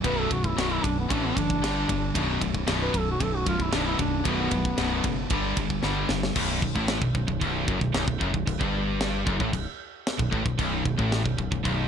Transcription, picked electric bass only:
0.04 B0
0.31 B0
0.56 B0
0.84 B0
1.11 A1
1.37 F#1
1.63 G1
1.89 G1
2.15 B0
2.41 B0
2.67 B0
2.94 B0
3.21 B0
3.47 B0
3.72 B0
3.99 B0
4.26 B0
4.51 B0
4.78 B0
5.04 F#1
5.31 G1
5.57 G1
5.83 G1
6.09 G1
6.36 B0
6.63 B0
6.75 A1
7.01 B0
7.15 B0
7.28 B0
7.42 B0
7.69 F#1
7.81 B0
7.94 B0
8.08 B0
8.21 F#1
8.34 B0
8.47 B0
8.61 G1
9.27 F#1
9.40 A1
9.53 B0
10.20 B0
10.33 A1
10.46 B0
10.59 B0
10.86 B0
10.99 A1
11.25 B0
11.39 B0
11.52 B0
11.65 B0

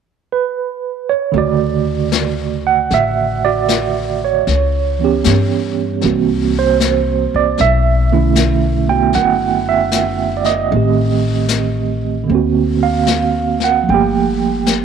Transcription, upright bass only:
1.34 D2
2.91 A1
4.47 C#2
5.26 G2
6.04 C2
7.34 C2
7.60 B1
9.16 F#1
10.72 A1
12.30 D2
13.89 G1

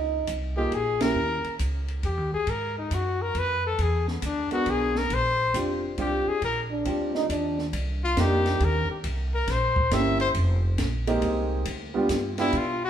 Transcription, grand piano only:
0.57 A#3 D#4 F4 G#4
1.00 A#3 C#4 E4 G4
4.51 B3 D4 G#4 A#4
5.54 C4 D4 F4 G4
5.98 C4 D4 F4 G4
6.85 C4 D4 F4 G4
8.17 A#3 C4 D4 D#4 G4
9.92 A#3 C4 C#4 E4 G4
11.07 G#3 A#3 C4 D#4 G4
11.94 G3 B3 D4 F4 G4
12.38 G3 B3 D4 F4 G4

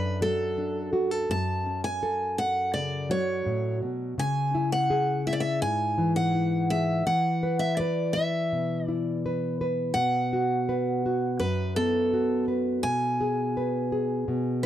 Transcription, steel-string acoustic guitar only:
Already playing: B4
0.22 A4
1.31 A5
1.84 G#5
2.38 F#5
2.74 D5
3.11 C#5
4.19 G#5
4.72 F#5
5.27 E5
5.33 D5
5.40 E5
5.62 G#5
6.16 F#5
6.70 E5
7.07 F#5
7.59 E5
7.77 D5
8.13 E5
8.86 D5
9.94 F#5
11.40 B4
11.76 A4
12.83 G#5

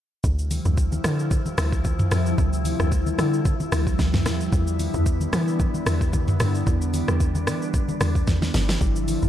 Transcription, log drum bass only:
0.24 D2
0.65 D2
1.04 D3
1.58 D2
2.11 F2
2.38 D2
2.80 D2
3.19 D3
3.72 D2
3.99 D2
4.26 E2
4.53 E2
4.94 E2
5.33 E3
5.86 E2
6.40 G2
6.67 E2
7.08 E2
7.47 E3
8.01 E2
8.28 E2
8.54 G1
8.81 G1
9.23 G1

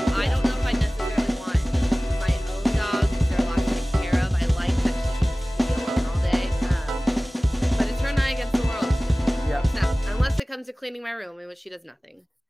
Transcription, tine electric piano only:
0.00 D4 F#4 G4 E5
0.99 D4 F#4 G4 E5
2.93 D4 F#4 G4 E5
3.94 D4 F#4 G4 E5
5.88 C4 A4 B4 E5
6.88 C4 A4 B4 E5
8.82 C4 A4 B4 E5
9.83 C4 A4 B4 E5

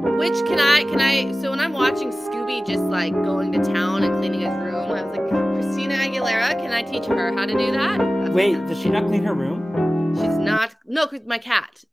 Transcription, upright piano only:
0.03 G#3 C4 G4 A#4
0.47 G#3 C4 G4 C5
0.92 G3 C4 E4 A#4
1.79 D#4 F4 G4 G#4
2.68 F#3 D4 E4 G#4
3.11 F#3 D4 E4 G#4
3.54 G3 C#4 D#4 F4 C5
3.99 G3 C#4 D#4 F4 C5
4.45 C#5 G5
4.73 C5 F5
4.89 A#4 D#5
5.17 G4 C#5
5.31 G3 C#4 D#4 F4 C5
6.22 C#5 G5
6.50 C5 F5
6.93 A#4 D#5
7.07 G#3 C4 G4 A#4
7.52 G#3 C4 G4 C5
7.96 G3 C4 E4 A#4
8.85 F3 G3 D#4 G4
8.92 G#3
9.74 E3 G#3 D4 F#4
10.17 E3 G#3 D4 E4

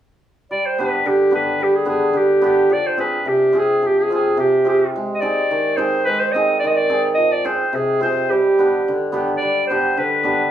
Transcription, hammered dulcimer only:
0.51 G3
0.78 B3 D4 G4
1.06 D3
1.31 B3 D4 G4
1.60 G3
1.85 B3 D4 G4
2.13 D3
2.42 B3 D4 G4
2.70 F3
2.97 C4 F4 G#4
3.25 C3
3.53 C4 F4 G#4
3.82 F3
4.10 C4 F4 G#4
4.37 C3
4.65 C4 F4 G#4
4.96 G#3
5.22 C4 D#4 G#4
5.51 D#3
5.77 C4 D#4 G#4
6.07 G#3
6.34 C4 D#4 G#4
6.64 D#3
6.89 C4 D#4 G#4
7.18 F3
7.44 C4 F4 G#4
7.73 C3
8.00 C4 F4 G#4
8.31 G3
8.58 B3 D4 G4
8.88 D3
9.12 B3 D4 G4
9.42 G3
9.70 B3 D4 G4
9.97 D3
10.23 B3 D4 G4

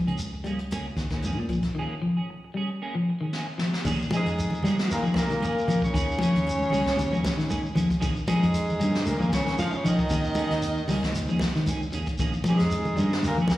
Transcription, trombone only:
4.13 G#3
4.93 A#3
5.19 A#3
5.85 C#4
8.29 G#3
9.06 A#3
9.33 C#4
9.59 F4
9.74 C#4
9.84 D#4
12.48 G#3
13.27 A#3

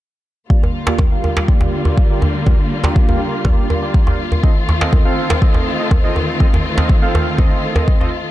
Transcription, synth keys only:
0.50 A#3 F4 G4 D5
0.88 A#3 F4 G4 D5
1.12 A#3 F4 G4 F5
1.48 A#3 F4 G4 D5
1.86 A#3 F4 G4 D5
2.10 A#3 F4 G4 D5
2.47 A#3 F4 G4 D5
2.84 A#3 F4 G4 D5
3.09 A#3 F4 G4 F5
3.45 A#3 F4 G4 D5
3.82 A#3 F4 G4 D5
4.07 A#3 F4 G4 D5
4.43 C4 F4 A4 D#5
4.81 C4 F4 A4 D#5
5.05 C4 F4 A4 F5
5.42 C4 F4 A4 D#5
5.79 C4 F4 A4 D#5
6.04 C4 F4 A4 D#5
6.40 C4 F4 A4 D#5
6.78 C4 F4 A4 D#5
7.02 C4 F4 A4 F5
7.38 C4 F4 A4 D#5
7.76 C4 F4 A4 D#5
8.00 C4 F4 A4 D#5

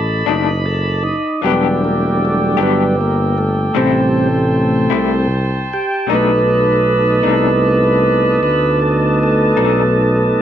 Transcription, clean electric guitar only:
0.26 B2 D#3 A3 D4
1.42 E3 B3 D4 G4
2.57 E3 B3 D4 G4
3.75 A2 G3 C4 E4
4.90 A2 G3 C4 E4
6.07 B2 A3 D4 D#4
7.23 B2 A3 D4 D#4
9.57 B2 A3 D4 D#4

